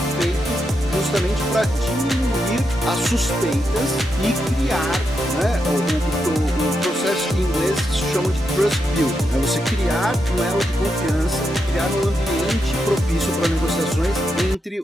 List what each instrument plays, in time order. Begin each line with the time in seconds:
Already playing: string section D3 A3 C4 F4 C5
0.00 analog synth bass D2, supersaw synth F3 C4 D4 A4 D5
0.11 shaker
0.22 kick, clap, closed hi-hat, ride, shaker
0.33 analog synth bass D2, supersaw synth F3 C4 D4 A4 E5, closed hi-hat, shaker
0.45 analog synth bass D2, supersaw synth F3 C4 D4 A4 D5, open hi-hat
0.57 closed hi-hat, shaker
0.69 analog synth bass D2, supersaw synth F3 C4 D4 A4 E5, kick, closed hi-hat, ride, shaker
0.81 closed hi-hat, shaker
0.93 analog synth bass D2, supersaw synth F3 C4 D4 A4 D5, open hi-hat
1.04 closed hi-hat, shaker
1.16 kick, clap, closed hi-hat, ride, shaker
1.28 analog synth bass D2, supersaw synth F3 C4 D4 A4 D5, closed hi-hat, shaker
1.40 analog synth bass D2, supersaw synth F3 C4 D4 A4 C5, open hi-hat
1.52 closed hi-hat, shaker
1.63 analog synth bass A#1, supersaw synth F3 A#3 D4 A#4 D5, string section F3 A#3 F4 A#4, kick, closed hi-hat, ride, shaker
1.75 closed hi-hat, shaker
1.87 analog synth bass A#1, supersaw synth F3 A#3 D4 A#4 D5, open hi-hat
1.99 closed hi-hat, shaker
2.11 kick, clap, closed hi-hat, ride, shaker
2.22 analog synth bass A#1, supersaw synth F3 A#3 D4 A#4 F5, closed hi-hat, shaker
2.34 analog synth bass A#1, supersaw synth F3 A#3 D4 A#4 D5, open hi-hat
2.46 closed hi-hat, shaker
2.58 analog synth bass A#1, supersaw synth F3 A#3 D4 A#4 F5, kick, closed hi-hat, ride, shaker
2.70 clap, closed hi-hat, shaker
2.82 analog synth bass A#1, supersaw synth F3 A#3 D4 A#4 D5, open hi-hat
2.93 closed hi-hat, shaker
3.05 kick, clap, closed hi-hat, ride, shaker
3.17 analog synth bass A#1, supersaw synth F3 A#3 D4 A#4 D5, closed hi-hat, shaker
3.29 analog synth bass A#1, supersaw synth F3 A#3 D4 A#4 C5, open hi-hat
3.41 closed hi-hat, shaker
3.52 analog synth bass C2, supersaw synth E3 C4 D4 G4 D5, string section G3 C4 E4 C5, kick, closed hi-hat, ride, shaker
3.64 closed hi-hat, shaker
3.76 analog synth bass C2, supersaw synth E3 C4 D4 G4 D5, open hi-hat
3.88 closed hi-hat, shaker
3.99 kick, clap, closed hi-hat, ride, shaker
4.11 analog synth bass C2, supersaw synth E3 C4 D4 G4 E5, closed hi-hat, shaker
4.23 analog synth bass C2, supersaw synth E3 C4 D4 G4 D5, open hi-hat
4.35 closed hi-hat, shaker
4.47 analog synth bass C2, supersaw synth E3 C4 D4 G4 E5, kick, closed hi-hat, ride, shaker
4.59 closed hi-hat, shaker
4.70 analog synth bass C2, supersaw synth E3 C4 D4 G4 D5, open hi-hat
4.82 closed hi-hat, shaker
4.94 kick, clap, closed hi-hat, ride, shaker
5.06 analog synth bass C2, supersaw synth E3 C4 D4 G4 D5, closed hi-hat, shaker
5.18 analog synth bass C2, supersaw synth E3 C4 D4 G4 C5, open hi-hat
5.29 closed hi-hat, shaker
5.41 analog synth bass F2, supersaw synth F3 C4 D4 A4 D5, string section A3 C4 F4, kick, closed hi-hat, ride, shaker
5.53 closed hi-hat, shaker
5.65 analog synth bass F2, supersaw synth F3 C4 D4 A4 D5, open hi-hat
5.77 closed hi-hat, shaker
5.88 kick, clap, closed hi-hat, ride, shaker
6.00 analog synth bass F2, supersaw synth F3 C4 D4 A4 F5, closed hi-hat, shaker
6.12 analog synth bass F2, supersaw synth F3 C4 D4 A4 D5, open hi-hat
6.24 closed hi-hat, shaker
6.36 analog synth bass F2, supersaw synth F3 C4 D4 A4 F5, kick, closed hi-hat, ride, reverse cymbal, shaker
6.47 clap, closed hi-hat, shaker
6.59 analog synth bass F2, supersaw synth F3 C4 D4 A4 D5, open hi-hat
6.71 closed hi-hat, shaker
6.83 clap, closed hi-hat, ride, shaker
6.95 supersaw synth F3 C4 D4 A4 D5, closed hi-hat, shaker
7.07 supersaw synth F3 C4 D4 A4 C5, open hi-hat
7.19 closed hi-hat, shaker
7.30 analog synth bass D2, supersaw synth F3 C4 D4 A4 D5, string section F4, kick, closed hi-hat, ride, shaker
7.42 closed hi-hat, shaker
7.54 analog synth bass D2, supersaw synth F3 C4 D4 A4 D5, open hi-hat
7.66 closed hi-hat, shaker
7.78 kick, clap, closed hi-hat, ride, shaker
7.89 analog synth bass D2, supersaw synth F3 C4 D4 A4 E5, closed hi-hat, shaker
8.01 analog synth bass D2, supersaw synth F3 C4 D4 A4 D5, open hi-hat
8.13 closed hi-hat, shaker
8.25 analog synth bass D2, supersaw synth F3 C4 D4 A4 E5, kick, closed hi-hat, ride, shaker
8.37 closed hi-hat, shaker
8.48 analog synth bass D2, supersaw synth F3 C4 D4 A4 D5, open hi-hat
8.60 closed hi-hat, shaker
8.72 kick, clap, closed hi-hat, ride, shaker
8.84 analog synth bass D2, supersaw synth F3 C4 D4 A4 D5, closed hi-hat, shaker
8.96 analog synth bass D2, supersaw synth F3 C4 D4 A4 C5, open hi-hat
9.08 closed hi-hat, shaker
9.19 analog synth bass A#1, supersaw synth F3 A#3 D4 A#4 D5, string section F3 A#3 A#4, kick, closed hi-hat, ride, shaker
9.31 closed hi-hat, shaker
9.43 analog synth bass A#1, supersaw synth F3 A#3 D4 A#4 D5, open hi-hat
9.55 closed hi-hat, shaker
9.67 kick, clap, closed hi-hat, ride, shaker
9.78 analog synth bass A#1, supersaw synth F3 A#3 D4 A#4 F5, closed hi-hat, shaker
9.90 analog synth bass A#1, supersaw synth F3 A#3 D4 A#4 D5, open hi-hat
10.02 closed hi-hat, shaker
10.14 analog synth bass A#1, supersaw synth F3 A#3 D4 A#4 F5, kick, closed hi-hat, ride, shaker
10.26 clap, closed hi-hat, shaker
10.38 analog synth bass A#1, supersaw synth F3 A#3 D4 A#4 D5, open hi-hat
10.49 closed hi-hat, shaker
10.61 kick, clap, closed hi-hat, ride, shaker
10.73 analog synth bass A#1, supersaw synth F3 A#3 D4 A#4 D5, closed hi-hat, shaker
10.85 analog synth bass A#1, supersaw synth F3 A#3 D4 A#4 C5, open hi-hat
10.97 closed hi-hat, shaker
11.08 analog synth bass C2, string section D3 G3 C4 E4 C5, supersaw synth E3 C4 D4 G4 D5, kick, closed hi-hat, ride, shaker
11.20 closed hi-hat, shaker
11.32 analog synth bass C2, supersaw synth E3 C4 D4 G4 D5, open hi-hat
11.44 closed hi-hat, shaker
11.56 kick, clap, closed hi-hat, ride, shaker
11.67 analog synth bass C2, supersaw synth E3 C4 D4 G4 E5, closed hi-hat, shaker
11.79 analog synth bass C2, supersaw synth E3 C4 D4 G4 D5, open hi-hat
11.91 closed hi-hat, shaker
12.03 analog synth bass C2, supersaw synth E3 C4 D4 G4 E5, kick, closed hi-hat, ride, shaker
12.15 closed hi-hat, shaker
12.26 analog synth bass C2, supersaw synth E3 C4 D4 G4 D5, open hi-hat
12.38 closed hi-hat, shaker
12.50 kick, clap, closed hi-hat, ride, shaker
12.62 analog synth bass C2, supersaw synth E3 C4 D4 G4 D5, closed hi-hat, shaker
12.73 analog synth bass C2, supersaw synth E3 C4 D4 G4 C5, open hi-hat
12.85 closed hi-hat, shaker
12.97 analog synth bass F2, supersaw synth F3 C4 D4 A4 D5, string section A3 F4 C5, kick, closed hi-hat, ride, shaker
13.09 closed hi-hat, shaker
13.21 analog synth bass F2, supersaw synth F3 C4 D4 A4 D5, open hi-hat
13.33 closed hi-hat, shaker
13.44 kick, clap, closed hi-hat, ride, shaker
13.56 analog synth bass F2, supersaw synth F3 C4 D4 A4 F5, closed hi-hat, shaker
13.68 analog synth bass F2, supersaw synth F3 C4 D4 A4 D5, open hi-hat
13.80 closed hi-hat, shaker
13.92 analog synth bass F2, supersaw synth F3 C4 D4 A4 F5, kick, closed hi-hat, ride, shaker
14.03 clap, closed hi-hat, shaker
14.15 analog synth bass F2, supersaw synth F3 C4 D4 A4 D5, open hi-hat
14.27 closed hi-hat, shaker
14.39 kick, clap, closed hi-hat, ride, shaker
14.51 analog synth bass F2, supersaw synth F3 C4 D4 A4 D5, closed hi-hat, shaker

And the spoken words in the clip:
feito justamente para diminuir as suspeitas e criar né, o, o, o, processo que em inglês chamam de trust building, né? Você criar um elo de confiança, criar um ambiente propício para negociações entre